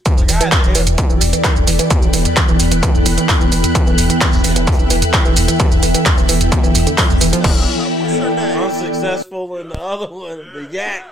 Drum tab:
CC |----------------|----------------|----------------|----------------|
HH |x-oxx-oxx-oxx-ox|x-oxx-oxx-oxo-ox|x-oxx-oxx-oxx-ox|x-oxx-oxx-oxo-ox|
SH |xxxxxxxxxxxxxxxx|xxxxxxxxxxxxxxxx|xxxxxxxxxxxxxxxx|xxxxxxxxxxxxxxxx|
CP |----x-------x---|----x-------x---|----x-------x---|----x-------x---|
T2 |-o--o--o--o--o--|o--o--o--o--o--o|--o--o--o--o--o-|-o--o--o--o--o--|
BD |o---o---o---o---|o---o---o---o---|o---o---o---o---|o---o---o---o---|

CC |x---------------|
HH |----------------|
SH |----------------|
CP |----------------|
T2 |----------------|
BD |o---------------|